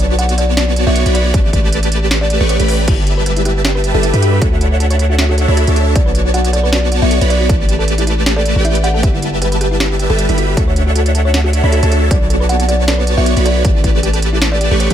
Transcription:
Already playing: B1 B3 F#4 C#5 D5 A5
0.19 F#5, closed hi-hat
0.29 closed hi-hat
0.38 D5, closed hi-hat
0.57 D5, snare, closed hi-hat
0.76 closed hi-hat
0.87 B1 B3 F#4 C#5 D5 E5 C#6
0.96 closed hi-hat
1.06 B1 B3 F#4 C#5 D5 B5, closed hi-hat
1.15 D5, closed hi-hat
1.34 A3 G4 B4 D5 A5, kick, closed hi-hat
1.53 kick, closed hi-hat
1.73 closed hi-hat
1.83 closed hi-hat
1.92 closed hi-hat
2.11 snare, closed hi-hat
2.21 D5
2.30 closed hi-hat
2.40 A1 A3 G4 B4 D5 C#6
2.49 C#5, closed hi-hat
2.60 A1 A3 G4 B4 D5 B5, closed hi-hat
2.68 B4, open hi-hat
2.88 G1 G3 E4 G4 B4 E5, kick, closed hi-hat, crash
3.07 G4, closed hi-hat
3.17 B4
3.26 B4, closed hi-hat
3.37 E4, closed hi-hat
3.45 E4 G4, closed hi-hat
3.65 G4, snare, closed hi-hat
3.75 B4
3.84 closed hi-hat
3.94 G1 G3 E4 G4 A4 B4 E5 A5
4.03 E4, closed hi-hat
4.14 G2 G3 G4 B4 E5 B5, closed hi-hat
4.22 F#4 G4, closed hi-hat
4.33 B4
4.42 D2 D4 C#5 E5, kick, closed hi-hat
4.52 F#4
4.61 F#4, closed hi-hat
4.80 A4, closed hi-hat
4.90 C#5, closed hi-hat
4.99 closed hi-hat
5.10 F#4
5.19 F#4, snare, closed hi-hat
5.29 F#4
5.38 A4, closed hi-hat
5.48 D2 D4 A4 C#5 E5 B5
5.57 F#4, closed hi-hat
5.67 D2 D4 F#4 A4 C#5 E5 A5, closed hi-hat
5.76 F#4, closed hi-hat
5.95 B1 B3 F#4 A4 C#5 D5 A5, kick, closed hi-hat
6.06 B4
6.15 closed hi-hat
6.25 F#4
6.34 F#4 F#5, closed hi-hat
6.45 closed hi-hat
6.53 A4 D5, closed hi-hat
6.64 B4
6.72 D5, snare, closed hi-hat
6.83 F#4
6.92 F#4, closed hi-hat
7.02 B1 B3 F#4 C#5 D5 E5 C#6
7.11 A4, closed hi-hat
7.21 B1 B3 F#4 B4 C#5 D5 B5, closed hi-hat
7.30 D5, closed hi-hat
7.40 F#4
7.49 A1 A3 E4 G4 B4 A5, kick, closed hi-hat
7.69 G4, closed hi-hat
7.79 A4
7.88 closed hi-hat
7.98 E4, closed hi-hat
8.07 E4, closed hi-hat
8.26 G4, snare, closed hi-hat
8.36 A4 D5
8.46 closed hi-hat
8.56 A1 A3 G4 A4 B4 D5 G5
8.65 E4 E5, closed hi-hat
8.75 B4, closed hi-hat
8.84 D5 F#5, closed hi-hat
8.94 A4
9.03 G1 G3 G4 B4 E5 A5, kick, closed hi-hat
9.14 E4
9.22 E4, closed hi-hat
9.42 G4 B4, closed hi-hat
9.52 B4, closed hi-hat
9.61 G4, closed hi-hat
9.71 E4
9.80 E4 G4, snare, closed hi-hat
9.99 G4, closed hi-hat
10.10 G1 G3 G4 A4 B4 E5 A5
10.19 closed hi-hat
10.29 G1 G3 E4 G4 B4 E5 B5, closed hi-hat
10.38 E4 F#4, closed hi-hat
10.57 D2 D4 A4 C#5 F#5, kick, closed hi-hat
10.68 C#5
10.76 closed hi-hat
10.87 F#4
10.96 F#4, closed hi-hat
11.06 closed hi-hat
11.15 A4, closed hi-hat
11.25 C#5
11.34 snare, closed hi-hat
11.44 F#4
11.53 F#4, closed hi-hat
11.63 D2 D4 A4 C#5 E5 B5
11.72 F#4 A4, closed hi-hat
11.83 D2 D4 A4 C#5 E5 A5, closed hi-hat
11.92 F#4, closed hi-hat
12.02 F#4
12.11 B1 B3 F#4 C#5 D5 A5, kick, closed hi-hat
12.30 A4, closed hi-hat
12.40 B4
12.49 F#5, closed hi-hat
12.60 F#4, closed hi-hat
12.68 F#4 D5, closed hi-hat
12.87 A4 D5, snare, closed hi-hat
12.98 B4
13.07 closed hi-hat
13.17 B1 B3 F#4 C#5 D5 E5 C#6
13.26 F#4, closed hi-hat
13.37 B1 B3 F#4 C#5 D5 B5, closed hi-hat
13.45 A4 D5, closed hi-hat
13.56 B4
13.65 A1 A3 G4 B4 D5 A5, kick, closed hi-hat
13.75 E4
13.84 E4, kick, closed hi-hat
14.03 G4, closed hi-hat
14.13 A4, closed hi-hat
14.22 closed hi-hat
14.33 E4
14.42 E4, snare, closed hi-hat
14.52 D5
14.61 G4, closed hi-hat
14.71 A1 A3 G4 A4 B4 D5 C#6
14.80 C#5, closed hi-hat
14.90 A2 A3 E4 G4 B4 D5 B5, closed hi-hat

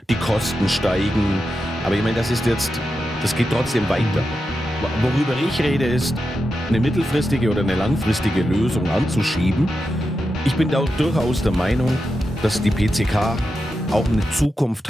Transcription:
0.10 E1 E2 B2 E3 G#3 B3 E4
0.27 E1 E2 B2 E3 G#3 B3 E4
0.43 E1 E2 B2 E3 G#3 B3 E4
0.61 E1 E2 B2 E3 G#3 B3 E4
0.78 E1 E2 B2 E3 G#3 B3 E4
0.95 C#2 E2 B2 E3 G#3 B3 E4
1.12 C#2 E2 B2 E3 G#3 B3 E4
1.29 E2 B2 E3 G#3 B3 E4
1.45 E1 E2 B2 E3 G#3 B3 E4
1.62 E2 B2 E3 G#3 B3 E4
1.79 E1 E2 B2 E3 G#3 B3 E4
1.96 E1 E2 B2 E3 G#3 B3 E4
2.13 E1 E2 B2 E3 G#3 B3 E4
2.29 E1 E2 B2 E3 G#3 B3 E4
2.47 C#2 E2 B2 E3 G#3 B3 E4
2.64 D#2 B2 D#3 F#3 B3 D#4
2.80 D#2 B2 D#3 F#3 B3 D#4
2.96 D#2 B2 D#3 F#3 B3 D#4
3.14 D#2 B2 D#3 F#3 B3 D#4
3.30 D#2 B2 D#3 F#3 B3 D#4
3.48 D#2 B2 D#3 F#3 B3 D#4
3.65 B2 C#3 D#3 F#3 B3 D#4
3.81 C#2 B2 D#3 F#3 B3 D#4
3.98 B2 D#3 F#3 B3 D#4
4.15 D#2 B2 D#3 F#3 B3 D#4
4.32 B2 D#3 F#3 B3 D#4
4.49 D#2 B2 D#3 F#3 B3 D#4
4.65 D#2 B2 D#3 F#3 B3 D#4
4.82 D#2 B2 D#3 F#3 B3 D#4
4.98 D#2 B2 D#3 F#3 B3 D#4
5.15 B2 D#3 F#3 B3 D#4
5.32 B2 C#3 D#3 F#3 B3 D#4
5.49 E1 E2 B2 E3 G#3 B3
5.67 E2 B2 E3 G#3
5.83 E1 E2 B2 E3 G#3
6.00 E1 E2 B2 E3 G#3
6.17 E1 E2 B2 E3 G#3 B3
6.34 E1 E2 B2 E3 G#3
6.51 E2 B2 E3 G#3 B3
6.68 E1 E2 B2 E3 G#3
6.83 E1 E2 B2 E3 G#3
7.00 E1 E2 B2 E3 G#3 B3
7.16 E1 E2 B2 E3 G#3
7.33 E2 B2 E3 G#3
7.50 E1 E2 B2 E3 G#3
7.68 E1 E2 B2 E3 G#3 B3
7.85 E1 E2 B2 E3 G#3
8.02 D#2 B2 D#3 F#3 B3
8.19 D#2 B2 D#3 F#3 B3
8.36 B2 D#3 F#3
8.52 D#2 B2 D#3 F#3
8.69 D#2 B2 D#3 F#3
8.85 D#2 B2 D#3 F#3 B3
9.02 D#2 B2 D#3 F#3
9.18 B2 D#3 F#3 B3
9.35 D#2 B2 D#3 F#3
9.51 D#2 B2 D#3 F#3
9.68 D#2 B2 D#3 F#3 B3
9.85 D#2 B2 D#3 F#3
10.01 B2 D#3 F#3
10.19 D#2 B2 D#3 F#3
10.35 D#2 B2 D#3 F#3 B3
10.52 D#2 B2 D#3 F#3
10.69 B2 D#3 F#3
10.86 E1 E2 B2 E3 G#3 B3, kick, open hi-hat
11.03 E2 B2 E3 G#3, open hi-hat
11.20 E1 E2 B2 E3 G#3, snare, open hi-hat
11.37 E1 E2 B2 E3 G#3, kick, open hi-hat
11.46 kick
11.53 E1 E2 B2 E3 G#3, kick, open hi-hat
11.57 B3
11.69 E1 E2 B2 E3 G#3, kick, open hi-hat
11.86 E2 B2 E3 G#3 B3, snare, open hi-hat
12.02 E1 E2 B2 E3 G#3, open hi-hat
12.19 E1 E2 B2 E3 G#3, kick, open hi-hat
12.36 E1 E2 B2 E3 G#3 B3, open hi-hat
12.53 E1 E2 B2 E3 G#3, snare, open hi-hat
12.71 E2 B2 E3 G#3, kick, open hi-hat
12.80 kick
12.87 E1 E2 B2 E3 G#3, kick, open hi-hat
13.04 E1 E2 B2 E3 G#3 B3, kick, open hi-hat
13.21 E1 E2 B2 E3 G#3, snare, open hi-hat
13.37 D#2 B2 D#3 F#3 B3, kick, open hi-hat
13.53 D#2 B2 D#3 F#3 B3, open hi-hat
13.71 B2 D#3 F#3, open hi-hat
13.88 D#2 B2 D#3 F#3, snare, open hi-hat
14.05 D#2 B2 D#3 F#3, kick, open hi-hat
14.14 kick
14.20 D#2 B2 D#3 F#3 B3, kick, open hi-hat
14.38 D#2 B2 D#3 F#3, kick, open hi-hat

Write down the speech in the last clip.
die Kosten steigen. Aber ich meine, das ist jetzt, das geht trotzdem weiter. Mhm. Worüber ich rede, ist, eine mittelfristige oder eine langfristige Lösung anzuschieben. Ich bin da durchaus der Meinung, dass die PCK auch eine Zukunft